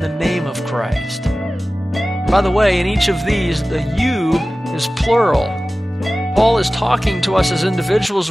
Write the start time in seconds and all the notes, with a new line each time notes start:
Already playing: A3 B3 D4 F#4 A4 D5 C#6
0.21 B2 D4 A4 C#5, closed hi-hat
0.25 D5, snare
0.57 B3 D4 A4 C#5, closed hi-hat
0.92 E5, kick, closed hi-hat
1.25 F#2 B3 D4 A4 C#5, kick, closed hi-hat
1.59 closed hi-hat
1.93 B3 D4 A4 C#5 F#5, closed hi-hat
2.26 B1 D4 A4 C#5, snare, closed hi-hat
2.62 closed hi-hat
2.95 F5, kick, snare, closed hi-hat
3.28 B1 B3 D4 F#4 A4 C#5 E5, kick, closed hi-hat
3.64 closed hi-hat
3.97 F#2 F#5, closed hi-hat
4.30 B2 D4 A4 C#5, snare, closed hi-hat
4.35 A5
4.64 B3 D4 A4 C#5, closed hi-hat
5.00 F#5, kick, closed hi-hat
5.33 F#2 B3 D4 A4 C#5, kick, closed hi-hat
5.69 closed hi-hat
6.00 B3 D4 A4 C#5, closed hi-hat
6.06 F#5
6.36 B1 D4 A4 C#5, snare, closed hi-hat
6.71 closed hi-hat
6.78 E5
7.05 E5, kick, snare, closed hi-hat
7.37 B1 B3 D4 F#4 A4 B4 C#5 C#6, kick, closed hi-hat
7.41 F#5
7.73 closed hi-hat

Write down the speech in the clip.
the name of Christ. And by the way, in each of these, the you is plural. Paul is talking to us as individuals